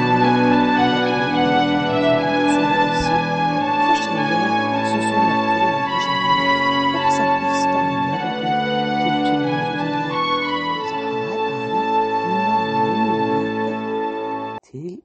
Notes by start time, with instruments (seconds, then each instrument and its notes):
Already playing: double bass section B1, cello section B2, viola section D4 B4, violin section A5
0.22 violin section G#5
0.50 violin section A5
0.78 violin section F#5
1.04 violin section G#5
1.33 double bass section E1, cello section E2, violin section F#5
1.92 violin section E5
2.20 violin section G#5
2.50 violin section A5
3.05 violin section G#5
3.62 double bass section A1, cello section A2, viola section C#5, violin section A5
4.21 violin section G#5
4.75 viola section C#4, violin section A5
5.89 double bass section F#1, cello section F#2, violin section B5
7.01 violin section A5
8.18 double bass section D2, cello section D2, viola section D4 B4, violin section F#5
9.47 double bass section E1, cello section E2, violin section G#5
9.80 violin section A5
10.12 violin section C#6
10.46 violin section B5
10.82 double bass section A1, cello section A2, viola section C#4 A4, violin section A5